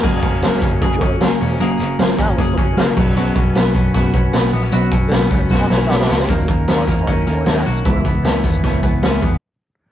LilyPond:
<<
  \new Staff \with { instrumentName = "Clean electric guitar" } { \time 4/4 \key fis \mixolydian \tempo 4 = 154 <fis ais cis' fis' gis'>8 <cis' fis' gis'>8 <fis ais cis' fis' gis'>8 <cis' fis' gis'>8 <ais cis' fis' gis'>8 <cis' fis' gis'>8 <fis ais cis' fis' gis'>8 <cis' fis' gis'>8 | <fis ais cis' fis' gis'>8 <cis' fis' gis'>8 <fis ais cis' fis' gis'>8 <cis' fis' gis'>8 <ais cis' fis' gis'>8 <cis' fis' gis'>8 <fis ais cis' fis' gis'>8 <cis' fis' b'>8 | <b cis' fis' b'>8 <cis' fis' b'>8 <b cis' fis' b'>8 <cis' fis' b'>8 <b cis' fis' b'>8 <cis' fis' b'>8 <b cis' fis' b'>8 <cis' fis' b'>8 | <b cis' fis' b'>8 <cis' fis' b'>8 <b cis' fis' b'>8 <cis' fis'>8 <b cis' fis' b'>8 <cis' fis' b'>8 <b cis' fis' b'>8 <cis' fis' b'>8 |
<dis fis cis' dis' ais'>8 <cis' dis' ais'>8 <dis fis cis' dis' ais'>8 <cis' dis' ais'>8 <fis cis' dis' ais'>8 <cis' dis' ais'>8 <dis fis cis' dis' ais'>8 <cis' dis' ais'>8 | <cis gis b e' b'>8 <b e' b'>8 <cis gis b e' b'>8 <b e' b'>8 <gis b e' b'>8 <b e' b'>8 <cis gis b e' b'>8 <b dis' gis'>8 | }
  \new Staff \with { instrumentName = "Clean electric guitar" } { \time 4/4 \key fis \mixolydian <ais gis'>8 cis'8 ais8 cis'8 gis'8 cis'8 ais8 cis'8 | <ais gis'>8 cis'8 ais8 cis'8 gis'8 cis'8 ais8 fis8 | <fis fis'>8 cis'8 b8 cis'8 fis'8 cis'8 b8 b16 cis'16 | <fis fis'>8 cis'8 b8 cis'8 fis'8 cis'8 b8 cis'8 |
ais8 ais8 b16 cis'16 ais8 cis'8 ais8 cis'8 fis'8 | e8 b8 cis'8 b8 cis'8 b8 cis'8 b8 | }
  \new Staff \with { instrumentName = "Picked electric bass" } { \clef bass \time 4/4 \key fis \mixolydian fis,,8 fis,,8 fis,,8 fis,,8 fis,,8 fis,,8 fis,,8 e,,8 | fis,,8 fis,,8 fis,,8 gis,,8 fis,,8 fis,,8 fis,,8 b,,8~ | b,,8 b,,8 b,,8 b,,8 b,,8 b,,8 b,,8 ais,,8 | b,,8 b,,8 b,,8 cis,8 b,,8 b,,8 b,,8 cis,8 |
dis,8 dis,8 dis,8 e,8 dis,8 dis,8 dis,8 b,,8 | cis,8 cis,8 cis,8 dis,8 cis,8 cis,8 cis,8 e,8 | }
  \new DrumStaff \with { instrumentName = "Drums" } \drummode { \time 4/4 <cymc bd>8 <hh bd>8 <hh sn>8 <hh bd>8 <hh bd>8 <hh bd>8 <hh sn>8 hho8 | hh8 hh8 <hh sn>8 <hh bd>8 <hh bd>8 <hh bd>8 <hh sn>8 <cymc bd>8 | hh8 <hh bd>8 <hh sn>8 <hh bd>8 <hh bd sn>8 <hh bd>8 <hh sn>8 hho8 | hh8 <hh bd>8 <hh sn>8 <hh bd>8 <bd sn>8 sn8 sn16 sn16 sn16 sn16 |
<hh bd>8 <hh bd>8 <hh sn>8 <hh bd>8 <hh bd>8 hh8 <hh sn>8 hh8 | <hh bd>8 <hh bd>8 <hh sn>8 <hh bd>8 <hh bd sn>8 <hh bd>8 <hh sn>8 <hh bd>8 | }
>>